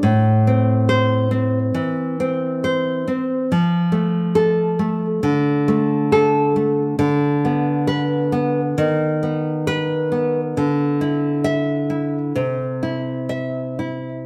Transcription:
\new Staff \with { instrumentName = "Nylon-string guitar" } { \time 4/4 \key a \minor \tempo 4 = 68 << { r4 c''4 r2 | r4 a'4 r4 a'4 | r4 b'4 r4 b'4 | r4 e''4 r4 e''4 | } \\ { a,8 c'4 c'8 e8 c'8 c''8 c'8 | f8 a4 a8 d8 a4 a8 | d8 b4 b8 dis8 b4 b8 | d8 e'4 e'8 c8 e'4 e'8 | } >> }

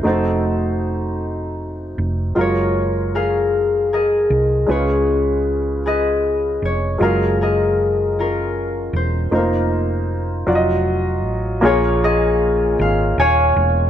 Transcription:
<<
  \new Staff \with { instrumentName = "Harp" } { \time 6/8 \key bes \minor \tempo 4. = 52 << { a'2~ a'8 r8 | des''4 f''4 ees''4 | des''4. ees''4 des''8 | f''8 ees''4 bes'4 c''8 |
bes'2~ bes'8 r8 | des''8 ees''4 f''8 aes''4 | } \\ { <c' ees'>2~ <c' ees'>8 r8 | <f' bes'>4 <aes' bes'>4 <aes' bes'>4 | <f' aes'>4. <aes' ces''>4. | <aes' bes'>8 <aes' bes'>4 <des' f'>4. |
ees'2~ ees'8 r8 | <f' aes'>8 aes'4. <des'' f''>4 | } >> }
  \new Staff \with { instrumentName = "Upright piano" } { \time 6/8 \key bes \minor <a ees' ges' c''>2. | <ges aes f' bes'>2. | <aes des' f' ces''>2. | <ges aes f' bes'>2. |
<a bes ees' f' c''>4. <ges f' ges' d'' ees''>4. | <bes f' aes' des''>2. | }
  \new Staff \with { instrumentName = "Upright piano" } { \clef bass \time 6/8 \key bes \minor r2. | r2. | des4. r4. | r2. |
r2. | bes,4. r4. | }
  \new Staff \with { instrumentName = "Fingered electric bass" } { \clef bass \time 6/8 \key bes \minor f,,2~ f,,8 f,,8 | ges,,2~ ges,,8 c,8 | des,2~ des,8 f,,8 | ges,,2~ ges,,8 e,,8 |
f,,4. f,,4 a,,8 | bes,,4. aes,,8 ees,,8 e,,8 | }
>>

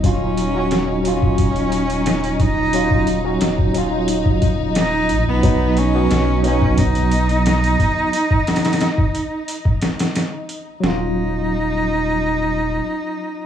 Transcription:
<<
  \new Staff \with { instrumentName = "String section" } { \time 4/4 \key ees \minor \tempo 4 = 89 ees'1~ | ees'1~ | ees'1~ | ees'1 |
r1 | }
  \new Staff \with { instrumentName = "Cello" } { \time 4/4 \key ees \minor des'4. des'2 ees'8~ | ees'4 r2 ees'8. ces'16~ | ces'8 des'4 des'8 dis'2~ | dis'2. r4 |
ees'1 | }
  \new Staff \with { instrumentName = "Tine electric piano" } { \time 4/4 \key ees \minor <ges des' f'>8. <ges des' ges'>16 r8 <ges des' f'>2~ <ges des' f'>8 | <ges des' f'>8. <ges des' ges'>16 r8 <ges des' f'>2~ <ges des' f'>8 | <fis b dis'>8. <fis b fis'>16 r8 <fis b dis'>2~ <fis b dis'>8 | r1 |
<ges des' f'>1 | }
  \new Staff \with { instrumentName = "Sub bass" } { \clef bass \time 4/4 \key ees \minor ees,,1~ | ees,,4 ees,,2~ ees,,8 bes,,16 ces,16~ | ces,4 b,,2~ b,,8 r8 | r1 |
ees,,2. r4 | }
  \new DrumStaff \with { instrumentName = "Drums" } \drummode { \time 4/4 <hh bd>8 hh8 <hh sn>8 hh16 bd16 <hh bd>16 hh16 hh16 hh16 <hh sn>16 hh16 <hh bd>8 | hh16 bd16 hh8 <hh sn>16 bd16 hh8 hh16 bd16 <hh bd>8 <hh sn>8 hh8 | <hh bd>8 hh8 <hh sn>8 hh16 bd16 <hh bd>16 hh16 hh16 hh16 <hh sn>16 hh16 <hh bd>8 | hh16 bd16 <hh sn>32 <hh sn>32 <hh sn>32 <hh sn>32 <hh sn>16 bd16 hh8 hh16 bd16 <hh sn>16 <hh sn>16 <hh sn>8 hh8 |
sn4 r4 r4 r4 | }
>>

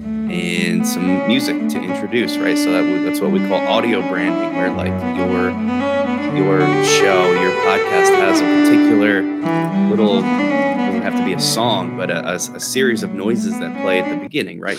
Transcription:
\new Staff \with { instrumentName = "Cello" } { \time 3/4 \key d \major \tempo 4 = 114 a8 fis8 g16 a16 b8 cis'8 d'8 | a16 b16 cis'8 d'2 | g16 d'16 cis'8 b8 cis'16 d'16 e'8 cis'16 b16 | fis,8 b16 cis'16 b8 a16 b16 cis'8 b16 d'16 |
\key b \minor d8 fis'16 g'16 a'16 g'16 fis'16 a'16 b'8 a'8 | g'8 fis'16 e'16 d'4. r8 | e8 g8 gis16 ais16 b16 d'16 cis'8 b16 ais16 | b8 d8 b,4. r8 |
\key a \mixolydian a8 fis8 g16 a16 b8 cis'8 d'8 | }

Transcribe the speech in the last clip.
and some music to introduce, right? So that w- that's what we call audio branding, where like your your show, your podcast has a particular little doesn't have to be a song, but a, a, a, series of noises that play at the beginning, right?